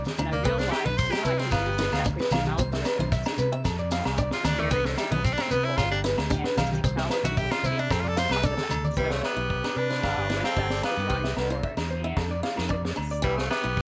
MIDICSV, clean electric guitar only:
0, 0, Header, 1, 3, 480
1, 0, Start_track
1, 0, Key_signature, 0, "major"
1, 0, Tempo, 532860
1, 411, Time_signature, 4, 2, 24, 8
1, 12439, End_track
2, 0, Start_track
2, 0, Title_t, "Clean electric guitar"
2, 0, Program_c, 0, 27
2, 295, Note_on_c, 0, 74, 59
2, 383, Note_off_c, 0, 74, 0
2, 409, Note_on_c, 0, 71, 88
2, 504, Note_off_c, 0, 71, 0
2, 531, Note_on_c, 0, 72, 73
2, 621, Note_off_c, 0, 72, 0
2, 645, Note_on_c, 0, 76, 69
2, 742, Note_off_c, 0, 76, 0
2, 1125, Note_on_c, 0, 71, 77
2, 1222, Note_off_c, 0, 71, 0
2, 1253, Note_on_c, 0, 72, 70
2, 1342, Note_off_c, 0, 72, 0
2, 1373, Note_on_c, 0, 77, 76
2, 1467, Note_off_c, 0, 77, 0
2, 1499, Note_on_c, 0, 67, 66
2, 1586, Note_off_c, 0, 67, 0
2, 1619, Note_on_c, 0, 71, 66
2, 1711, Note_off_c, 0, 71, 0
2, 1739, Note_on_c, 0, 77, 71
2, 1826, Note_off_c, 0, 77, 0
2, 1981, Note_on_c, 0, 71, 70
2, 2067, Note_off_c, 0, 71, 0
2, 2094, Note_on_c, 0, 77, 84
2, 2187, Note_off_c, 0, 77, 0
2, 2219, Note_on_c, 0, 67, 61
2, 2306, Note_off_c, 0, 67, 0
2, 2327, Note_on_c, 0, 72, 92
2, 2423, Note_off_c, 0, 72, 0
2, 2459, Note_on_c, 0, 76, 68
2, 2546, Note_off_c, 0, 76, 0
2, 2571, Note_on_c, 0, 71, 69
2, 2665, Note_off_c, 0, 71, 0
2, 2697, Note_on_c, 0, 72, 70
2, 2784, Note_off_c, 0, 72, 0
2, 2809, Note_on_c, 0, 76, 84
2, 2904, Note_off_c, 0, 76, 0
2, 3050, Note_on_c, 0, 71, 80
2, 3145, Note_off_c, 0, 71, 0
2, 3172, Note_on_c, 0, 76, 71
2, 3261, Note_off_c, 0, 76, 0
2, 3282, Note_on_c, 0, 69, 76
2, 3379, Note_off_c, 0, 69, 0
2, 3414, Note_on_c, 0, 74, 68
2, 3502, Note_off_c, 0, 74, 0
2, 3533, Note_on_c, 0, 77, 65
2, 3626, Note_off_c, 0, 77, 0
2, 3772, Note_on_c, 0, 74, 83
2, 3865, Note_off_c, 0, 74, 0
2, 4141, Note_on_c, 0, 74, 68
2, 4226, Note_off_c, 0, 74, 0
2, 4245, Note_on_c, 0, 71, 86
2, 4340, Note_off_c, 0, 71, 0
2, 4377, Note_on_c, 0, 72, 70
2, 4463, Note_off_c, 0, 72, 0
2, 4488, Note_on_c, 0, 76, 74
2, 4582, Note_off_c, 0, 76, 0
2, 4964, Note_on_c, 0, 71, 75
2, 5059, Note_off_c, 0, 71, 0
2, 5085, Note_on_c, 0, 72, 77
2, 5175, Note_off_c, 0, 72, 0
2, 5203, Note_on_c, 0, 77, 81
2, 5298, Note_off_c, 0, 77, 0
2, 5324, Note_on_c, 0, 67, 73
2, 5414, Note_off_c, 0, 67, 0
2, 5447, Note_on_c, 0, 71, 72
2, 5541, Note_off_c, 0, 71, 0
2, 5684, Note_on_c, 0, 67, 76
2, 5778, Note_off_c, 0, 67, 0
2, 5812, Note_on_c, 0, 71, 74
2, 5898, Note_off_c, 0, 71, 0
2, 5923, Note_on_c, 0, 77, 89
2, 6017, Note_off_c, 0, 77, 0
2, 6050, Note_on_c, 0, 67, 63
2, 6137, Note_off_c, 0, 67, 0
2, 6167, Note_on_c, 0, 72, 94
2, 6259, Note_off_c, 0, 72, 0
2, 6296, Note_on_c, 0, 76, 72
2, 6380, Note_off_c, 0, 76, 0
2, 6402, Note_on_c, 0, 71, 66
2, 6496, Note_off_c, 0, 71, 0
2, 6524, Note_on_c, 0, 76, 68
2, 6612, Note_off_c, 0, 76, 0
2, 6645, Note_on_c, 0, 76, 91
2, 6738, Note_off_c, 0, 76, 0
2, 6881, Note_on_c, 0, 72, 80
2, 6975, Note_off_c, 0, 72, 0
2, 7002, Note_on_c, 0, 76, 80
2, 7091, Note_off_c, 0, 76, 0
2, 7122, Note_on_c, 0, 69, 86
2, 7215, Note_off_c, 0, 69, 0
2, 7246, Note_on_c, 0, 74, 65
2, 7333, Note_off_c, 0, 74, 0
2, 7357, Note_on_c, 0, 77, 77
2, 7452, Note_off_c, 0, 77, 0
2, 7599, Note_on_c, 0, 74, 84
2, 7694, Note_off_c, 0, 74, 0
2, 7968, Note_on_c, 0, 74, 73
2, 8054, Note_off_c, 0, 74, 0
2, 8079, Note_on_c, 0, 71, 69
2, 8173, Note_off_c, 0, 71, 0
2, 8205, Note_on_c, 0, 72, 54
2, 8292, Note_off_c, 0, 72, 0
2, 8321, Note_on_c, 0, 76, 58
2, 8415, Note_off_c, 0, 76, 0
2, 8801, Note_on_c, 0, 71, 64
2, 8895, Note_off_c, 0, 71, 0
2, 8917, Note_on_c, 0, 72, 64
2, 9008, Note_off_c, 0, 72, 0
2, 9041, Note_on_c, 0, 77, 65
2, 9135, Note_off_c, 0, 77, 0
2, 9172, Note_on_c, 0, 67, 51
2, 9257, Note_off_c, 0, 67, 0
2, 9405, Note_on_c, 0, 77, 57
2, 9493, Note_off_c, 0, 77, 0
2, 9523, Note_on_c, 0, 67, 68
2, 9616, Note_off_c, 0, 67, 0
2, 9645, Note_on_c, 0, 74, 55
2, 9733, Note_off_c, 0, 74, 0
2, 9765, Note_on_c, 0, 77, 65
2, 9858, Note_off_c, 0, 77, 0
2, 9884, Note_on_c, 0, 67, 55
2, 9972, Note_off_c, 0, 67, 0
2, 9999, Note_on_c, 0, 72, 72
2, 10094, Note_off_c, 0, 72, 0
2, 10123, Note_on_c, 0, 76, 64
2, 10212, Note_off_c, 0, 76, 0
2, 10243, Note_on_c, 0, 71, 57
2, 10337, Note_off_c, 0, 71, 0
2, 10368, Note_on_c, 0, 72, 60
2, 10456, Note_off_c, 0, 72, 0
2, 10484, Note_on_c, 0, 76, 78
2, 10578, Note_off_c, 0, 76, 0
2, 10724, Note_on_c, 0, 72, 66
2, 10818, Note_off_c, 0, 72, 0
2, 10848, Note_on_c, 0, 76, 63
2, 10936, Note_off_c, 0, 76, 0
2, 10965, Note_on_c, 0, 69, 66
2, 11059, Note_off_c, 0, 69, 0
2, 11088, Note_on_c, 0, 74, 56
2, 11176, Note_off_c, 0, 74, 0
2, 11198, Note_on_c, 0, 77, 54
2, 11295, Note_off_c, 0, 77, 0
2, 11444, Note_on_c, 0, 74, 68
2, 11539, Note_off_c, 0, 74, 0
2, 11811, Note_on_c, 0, 74, 60
2, 11899, Note_off_c, 0, 74, 0
2, 11927, Note_on_c, 0, 71, 79
2, 12021, Note_off_c, 0, 71, 0
2, 12053, Note_on_c, 0, 72, 65
2, 12140, Note_off_c, 0, 72, 0
2, 12171, Note_on_c, 0, 76, 64
2, 12264, Note_off_c, 0, 76, 0
2, 12439, End_track
3, 0, Start_track
3, 0, Title_t, "Muted clean electric guitar strokes"
3, 1857, Note_on_c, 9, 29, 72
3, 1947, Note_off_c, 9, 29, 0
3, 5573, Note_on_c, 9, 29, 74
3, 5663, Note_off_c, 9, 29, 0
3, 12439, End_track
0, 0, End_of_file